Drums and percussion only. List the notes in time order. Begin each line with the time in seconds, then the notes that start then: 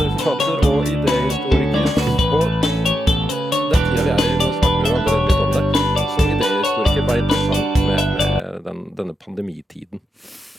0.18 snare, closed hi-hat
0.40 snare, closed hi-hat
0.63 kick, closed hi-hat
0.86 closed hi-hat
1.07 snare, closed hi-hat
1.30 closed hi-hat
1.52 kick, high tom
1.74 mid tom
1.85 snare
1.97 snare
2.07 floor tom
2.19 kick, closed hi-hat
2.41 closed hi-hat
2.63 snare, closed hi-hat
2.86 closed hi-hat
3.07 kick, closed hi-hat
3.30 closed hi-hat
3.52 closed hi-hat
3.74 kick, closed hi-hat
3.97 snare, closed hi-hat
4.19 snare, closed hi-hat
4.40 closed hi-hat
4.63 kick, closed hi-hat
4.85 closed hi-hat
5.08 closed hi-hat
5.30 kick, closed hi-hat
5.53 closed hi-hat
5.75 snare, closed hi-hat
5.97 closed hi-hat
6.19 kick, snare, closed hi-hat
6.43 snare, closed hi-hat
6.64 closed hi-hat
6.86 kick, closed hi-hat
7.09 closed hi-hat
7.31 snare, closed hi-hat
7.54 closed hi-hat
7.75 kick, closed hi-hat
7.98 closed hi-hat
8.20 closed hi-hat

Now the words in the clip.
eh, Forfatter og idéhistoriker. Og den tida vi er i, nå snakker vi jo allerede litt om det. Som idéhistoriker, hva er interessant med, med den, denne pandemitiden?